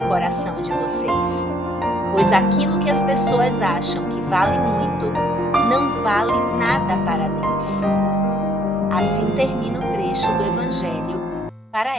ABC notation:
X:1
M:6/8
L:1/16
Q:3/8=53
K:Gm
V:1 name="Grand piano"
[Bg]4 [ca]2 [fc']4 [db]2 | [ca]4 [Bg]2 [Bf]2 z4 | [K:Eb] [da]4 [db]2 [fd']4 [ec']2 | [eb]4 [ec']2 [Ge]6 |
[Af]4 [Bg]2 [c=a]6 |]
V:2 name="Grand piano"
B,,, B, D F D B, F,, B, D F B, F,, | [G,,,G,,] B, D F D B, D, B, D F B, D, | [K:Eb] [F,,,F,,] B, D F B F D F B F B, F, | G,,, G, B, E B, G, G,, G, B, E G, G,, |
A,,, F, C F, F C =A,,, F, C E F E |]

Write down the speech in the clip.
coração de vocês pois aquilo que as pessoas acham que vale muito não vale nada para Deus. Assim termina o trecho do Evangelho para